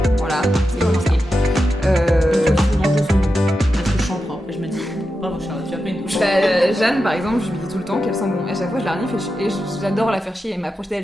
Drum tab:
HH |xxoxxxoxxxoxxxox|xxoxxxoxxxoxxxox|----------------|----------------|
SH |xxxxxxxxxxxxxxxx|xxxxxxxxxxxxxxxx|----------------|----------------|
CP |----x-------x---|----x-----------|----------------|----------------|
SD |----o-------o---|----o-------oooo|----------------|----------------|
BD |o---o---o---o---|o---o---o---o---|----------------|----------------|

HH |----------------|
SH |----------------|
CP |----------------|
SD |----------------|
BD |----------------|